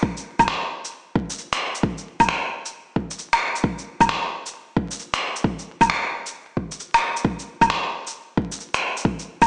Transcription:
0.03 kick
0.17 shaker
0.39 kick, low woodblock, shaker
0.48 finger snap
0.85 shaker
1.15 kick
1.30 shaker
1.38 shaker
1.53 finger snap, shaker
1.75 shaker
1.83 kick
1.98 shaker
2.20 kick, low woodblock, shaker
2.29 finger snap
2.66 shaker
2.96 kick
3.11 shaker
3.19 shaker
3.33 finger snap, low woodblock, shaker
3.56 shaker
3.64 kick
3.78 shaker
4.01 kick, low woodblock, shaker
4.09 finger snap
4.46 shaker
4.77 kick
4.91 shaker
4.99 shaker
5.14 finger snap, shaker
5.36 shaker
5.44 kick
5.59 shaker
5.81 kick, low woodblock, shaker
5.90 finger snap
6.26 shaker
6.57 kick
6.71 shaker
6.80 shaker
6.94 finger snap, low woodblock, shaker
7.17 shaker
7.25 kick
7.39 shaker
7.61 kick, low woodblock, shaker
7.70 finger snap
8.07 shaker
8.37 kick
8.52 shaker
8.60 shaker
8.74 finger snap, shaker
8.97 shaker
9.05 kick
9.19 shaker
9.42 kick, low woodblock, shaker

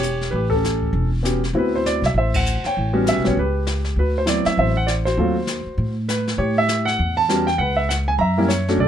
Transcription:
Already playing: E1 G4 C#5
0.03 hi-hat pedal
0.21 snare
0.31 A1 B4, brush sweep
0.36 G4
0.50 A4, kick
0.55 C#4
0.64 snare, hi-hat pedal
0.83 kick
0.93 E1, brush sweep
1.23 B3 C#4 F#4 G4, snare, hi-hat pedal
1.44 snare
1.53 D2 B3 C4 E4 F#4, brush sweep
1.58 F#4 B4
1.76 C5
1.86 D5, snare, hi-hat pedal
2.02 C2, snare
2.06 E5
2.14 A1 E5, brush sweep
2.18 C5
2.34 F#5, kick, ride
2.46 hi-hat pedal
2.64 C#5 G5, muted upright bass stroke, snare
2.76 A1, brush sweep
2.93 G3 B3 C#4 F#4
3.07 E5, snare, hi-hat pedal
3.17 B1
3.24 A#1 G3 B3 C#4 F#4 C#5, snare
3.37 C#2 G4 B4, brush sweep
3.67 snare, hi-hat pedal
3.85 snare
3.96 D2 F#4 B4, brush sweep
4.18 C5
4.26 F#3 B3 C4 E4 D5, snare, hi-hat pedal
4.45 E5, muted upright bass stroke, snare
4.57 A1 C5 E5, brush sweep
4.77 F#5
4.87 D5, snare, hi-hat pedal
5.05 F#4 C5, snare
5.17 D#2 F#3 A3 C4 F4, brush sweep
5.47 snare, hi-hat pedal
5.66 muted upright bass stroke
5.78 A2, brush sweep
6.09 B4, snare, hi-hat pedal
6.27 snare
6.38 A2 G4 C#5, brush sweep
6.58 E5
6.69 snare, hi-hat pedal
6.85 F#5, snare
6.98 E2, brush sweep
7.17 A5
7.29 G3 B3 C#4 F#4, snare, hi-hat pedal
7.47 G5, snare
7.58 C#2 B4 F#5, brush sweep
7.77 E5
7.89 F#5, snare, hi-hat pedal
8.08 G#5
8.18 F#2 E5 A#5, brush sweep
8.38 G3 A#3 C#4 E4
8.48 C#5, snare, hi-hat pedal
8.68 A3 C#4 D4 F#4, snare
8.78 B1 D5, brush sweep
8.82 A4

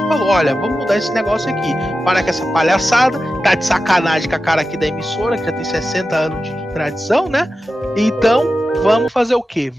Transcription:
Already playing: G#2 G#3 D#4 C5 C6
0.22 C4
0.43 D2 C4 G#4 F5
0.69 D4
0.92 F4
1.18 G#4
1.42 D#2 D#3 G5
1.68 G3
1.92 C4 G#5
2.16 D#4
2.38 C4 D#4 A#5
2.66 G3
2.89 D#3 C6
3.16 G3
3.39 F2 F3 C4 G#5
3.66 G#3
3.94 C4
4.22 D4
4.46 G2 D3 B3 B4 G5
4.76 G3
5.02 B3
5.28 D4
5.57 B3
5.83 G3
6.09 D3
6.36 G3
6.61 B3
6.89 D4
7.15 B3
7.42 G3
7.67 C3 C5 D#5
8.18 D#4 A#4 D#5
8.69 C3 G5

